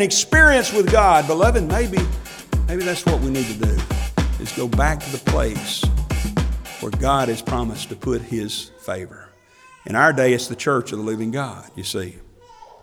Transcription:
0.32 kick, closed hi-hat, shaker
0.47 closed hi-hat, shaker
0.61 open hi-hat, shaker
0.75 closed hi-hat, shaker
0.87 kick, snare, closed hi-hat, shaker
1.02 closed hi-hat, shaker
1.15 open hi-hat, shaker
1.30 closed hi-hat, shaker
1.43 kick, closed hi-hat, shaker
1.57 closed hi-hat, shaker
1.70 kick, open hi-hat, shaker
1.85 closed hi-hat, shaker
1.97 kick, snare, closed hi-hat, shaker
2.12 closed hi-hat, shaker
2.25 open hi-hat, shaker
2.39 closed hi-hat, shaker
2.52 kick, closed hi-hat, shaker
2.68 closed hi-hat, shaker
2.80 open hi-hat, shaker
2.95 closed hi-hat, shaker
3.07 kick, snare, closed hi-hat, shaker
3.22 closed hi-hat, shaker
3.35 open hi-hat, shaker
3.49 closed hi-hat, shaker
3.63 kick, closed hi-hat, shaker
3.77 snare, closed hi-hat, shaker
3.90 kick, open hi-hat, shaker
4.05 closed hi-hat, shaker
4.18 kick, snare, closed hi-hat, shaker
4.33 closed hi-hat, shaker
4.45 open hi-hat, shaker
4.60 closed hi-hat, shaker
4.72 kick, closed hi-hat, high conga, shaker
4.88 closed hi-hat, low conga, shaker
5.00 open hi-hat, shaker
5.15 closed hi-hat, shaker
5.27 kick, snare, closed hi-hat, shaker
5.42 closed hi-hat, shaker
5.55 open hi-hat, high conga, low conga, shaker
5.69 closed hi-hat, shaker
5.82 kick, closed hi-hat, shaker
5.97 closed hi-hat, low conga, shaker
6.10 kick, open hi-hat, shaker
6.25 closed hi-hat, high conga, shaker
6.37 kick, snare, closed hi-hat, shaker
6.52 closed hi-hat, shaker
6.65 open hi-hat, shaker
6.80 closed hi-hat, shaker
6.92 kick, closed hi-hat, high conga, shaker
7.06 closed hi-hat, low conga, shaker
7.20 open hi-hat, shaker
7.34 closed hi-hat, shaker
7.46 kick, snare, closed hi-hat, shaker
7.62 closed hi-hat, shaker
7.74 open hi-hat, high conga, low conga, shaker
7.89 closed hi-hat, shaker
8.02 kick, closed hi-hat, shaker
8.17 snare, closed hi-hat, shaker
8.30 kick, open hi-hat, shaker
8.44 closed hi-hat, high conga, shaker
8.58 kick, snare, closed hi-hat, shaker
8.72 closed hi-hat, shaker
8.85 open hi-hat, shaker
9.00 closed hi-hat, shaker

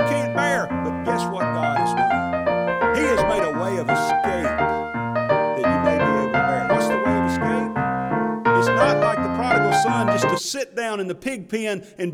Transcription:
0.00 A#2 D5
0.35 F3 A#3 F4
0.70 F2
1.06 F3 A#3 F4
1.40 A#2 D#5
1.63 F5
1.76 F3 A#3 F4 G#5
1.97 G5
2.10 F2 F5
2.33 D#5
2.46 F3 A#3 F4 D5
2.67 C5
2.81 D#2 A#4
3.04 C5
3.17 D#3 A#3 G4 D5
3.39 D#5
3.54 A#2
3.89 D#3 A#3 G4 F5
4.09 G5
4.24 D#2
4.44 D#5
4.58 D#3 A#3 G4 F5
4.94 A#2
5.16 D#5
5.29 D#3 A#3 G4 D5
5.64 F2 D#5
5.86 D5
5.99 D#3 A3 F4 C5
6.34 C2 F5
6.70 D#3 A3 F4 D5
6.90 C5
7.05 F2
7.41 D#3 A3 F4
7.76 C2
8.10 D#3 A3 F4
8.45 A#2 A#4
8.67 C5
8.80 D3 G#3 F4 D5
9.02 D#5
9.17 F2
9.51 D3 G#3 F4 F5
9.72 G5
9.87 A#2
10.08 D#5
10.22 D#3 G3 G4 C5

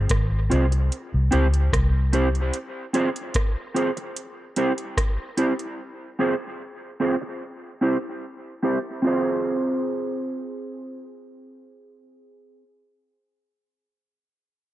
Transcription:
0.09 G#1, kick, cross-stick, closed hi-hat
0.50 C2 C4 F4 G#4 C5, closed hi-hat
0.71 muted clean electric guitar stroke, closed hi-hat
0.92 closed hi-hat
1.14 C2
1.31 C#2 C4 E4 G4 C5, closed hi-hat
1.54 closed hi-hat
1.73 C2, kick, cross-stick, closed hi-hat
2.13 C4 E4 G4 C5, closed hi-hat
2.35 closed hi-hat
2.54 closed hi-hat
2.93 C4 F4 G#4 C5, closed hi-hat
3.16 closed hi-hat
3.34 kick, cross-stick, closed hi-hat
3.74 C4 F4 G#4 C5, closed hi-hat
3.97 muted clean electric guitar stroke, closed hi-hat
4.16 closed hi-hat
4.56 C4 E4 G4 C5, closed hi-hat
4.78 closed hi-hat
4.97 kick, cross-stick, closed hi-hat
5.37 C4 E4 G4 C5, closed hi-hat
5.59 closed hi-hat
6.19 C4 F4 G#4 C5
7.00 C4 F4 G#4 C5
7.22 muted clean electric guitar stroke
7.81 C4 E4 G4 C5
8.63 C4 E4 G4 C5
9.02 C4 F4 G#4
9.07 C5

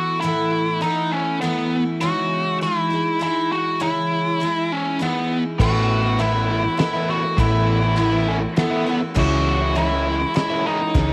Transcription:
Already playing: E3 A3 B3 E4 F#4
0.21 A2 E3 A3 B3 E4
0.81 E3 A3 B3 D#4 E4
1.12 C#4
1.41 E3 A3 B3 E4
2.01 C#3 E3 G#3 D#4 E4 F#4
2.61 E3 G#3 D#4 E4
2.90 G#3 D#4 E4
3.19 E3 G#3 D#4 E4
3.52 F#4
3.80 C#3 E3 G#3 E4
4.40 E3 G#3 D#4 E4
4.72 C#4
4.99 E3 G#3 B3 D#4 E4
5.59 A1 A2 E3 A3 B3 E4 F#4 A4 B4 E5, kick, crash
6.04 A3 B3 E4
6.19 A2 E3 A3 B3 E4 A4 B4 E5, ride
6.33 A3 B3 E4
6.47 E3 A3 B3 E4
6.64 muted overdriven electric guitar stroke
6.77 E3 A3 B3 E4 A4 B4 D#5, snare, ride
6.93 A3 B3 E4
7.08 E3 A3 B3 E4 F#4
7.23 muted overdriven electric guitar stroke
7.37 A1 A2 E3 A3 B3 E4, kick, ride
7.81 A3 B3 E4
7.96 A2 E3 A3 B3 E4 A4 B4 E5, ride
8.11 A3 B3 E4
8.26 E3 A3 B3 C#4 E4
8.41 muted overdriven electric guitar stroke
8.56 E3 A3 B3 E4 A4 B4 E5, snare, ride
8.70 A3 B3 E4
8.85 E3 A3 B3 E4
8.89 A3
9.01 muted overdriven electric guitar stroke
9.14 C#2 C#3 E3 G#3 C#4 E4 G#4 C#5 D#5, kick, crash
9.19 F#4
9.49 F#4
9.60 G#3 C#4 E4
9.75 C#3 E3 G#3 C#4 E4 G#4 C#5 D#5, ride
9.90 G#3 C#4 E4
10.06 E3 G#3 C#4 E4
10.22 muted overdriven electric guitar stroke
10.34 E3 G#3 C#4 E4 G#4 C#5 D#5, snare, ride
10.50 G#3 C#4 E4
10.65 E3 G#3 C#4 D#4 E4
10.81 muted overdriven electric guitar stroke
10.94 C#2 C#3 E3 G#3 C#4 E4, kick, snare

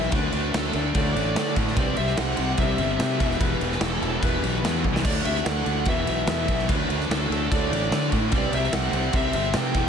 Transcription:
Already playing: B1 E2 B2 E3 E5
0.01 snare
0.12 D2 F#2 D3 A3 D4 B4, kick, ride
0.33 D2 D3 A3 D4, ride
0.53 D2 F#2 D3 A3 D4 A4, snare, ride
0.73 D2 F#2 D3 A3 D4 A4, ride
0.95 D2 A2 D3 A3 D4 D5, kick, ride
1.15 A1 D3 A3 D4, ride
1.35 D3 A3 D4, snare, ride
1.56 A2 D3 A3 D4, kick, ride
1.68 snare
1.77 C2 G2 C3 G3 C4 D5, kick, ride
1.97 C2 C3 G3 C4 E5, ride
2.07 snare
2.17 C2 C3 G3 C4 F#5, snare, ride
2.37 C2 C3 G3 C4, ride
2.57 C2 C3 G3 C4 E5, kick, ride
2.62 C3
2.78 G1 C3 G3 C4, ride
2.99 C3 G3 C4, snare, ride
3.18 E1 E2 B2 E3, kick, ride
3.31 snare
3.39 E1 E2 G2 B2 E3 B4, kick, ride
3.60 E1 E2 B2 E3, ride
3.72 snare
3.81 E1 E2 B2 E3 A4, snare, ride
3.85 E2
4.01 E1 E2 F#2 B2 E3 A4, ride
4.21 E1 E2 B2 E3 B4, kick, ride
4.25 G2
4.43 B1 E2 B2 E3, ride
4.62 E2 B2 E3, snare, ride
4.82 C2 E2 B2 E3, kick
4.96 snare
5.04 D2 A2 D3 A3 D4 D5, kick, crash, ride
5.24 D2 C3 D3 A3 D4 E5, ride
5.36 snare
5.44 D2 D3 A3 D4 F#5, snare, ride
5.66 D2 D3 A3 D4, ride
5.85 E1 E2 B2 E3 E5, kick, ride
6.05 B1 E2 B2 E3, ride
6.27 E2 B2 E3, snare, ride
6.48 B1 E2 B2 E3, kick, ride
6.59 snare
6.69 D2 D3 A3 D4 B4, kick, ride
6.74 F#2
6.89 D2 D3 A3 D4, ride
7.00 snare
7.09 D2 D3 A3 D4 A4, snare, ride
7.16 F#2
7.30 D2 F#2 D3 A3 D4 A4, ride
7.51 D2 A2 D3 A3 D4 D5, kick, ride
7.71 A1 D3 A3 D4, ride
7.91 D3 A3 D4, snare, ride
8.12 A2 D3 A3 D4, kick, ride
8.32 C2 C3 G3 C4, kick, ride
8.36 G2 D5
8.52 C2 C3 G3 C4 E5, ride
8.59 C3
8.64 snare
8.72 C2 C3 G3 C4 F#5, snare, ride
8.92 C2 C3 G3 C4, ride
9.13 C2 C3 G3 C4 E5, kick, ride
9.33 G1 C3 G3 C4, ride
9.53 C3 G3 C4 G5, snare, ride
9.60 E3
9.74 E1 E2 B2 E3, kick, ride

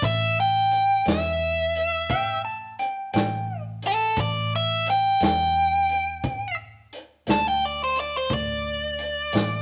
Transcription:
0.02 A1 E5, kick, closed hi-hat
0.40 G5
0.71 closed hi-hat
1.06 E2 E5, snare, closed hi-hat
1.75 closed hi-hat
2.09 A1 G5, kick, closed hi-hat
2.45 A5
2.79 G5, closed hi-hat
3.13 A1 G5, snare, closed hi-hat
3.82 closed hi-hat
3.87 A4
4.17 A1 D5, kick, closed hi-hat
4.56 E5
4.86 G5, closed hi-hat
5.20 E2 G5, snare, closed hi-hat
5.89 closed hi-hat
6.24 D2, kick, closed hi-hat
6.93 closed hi-hat
7.27 D2 A5, snare, closed hi-hat
7.48 G5
7.66 D5
7.84 C5
7.96 closed hi-hat
8.00 D5
8.17 C5
8.30 D2, kick, closed hi-hat
8.34 D5
8.99 closed hi-hat
9.33 A1, snare, closed hi-hat

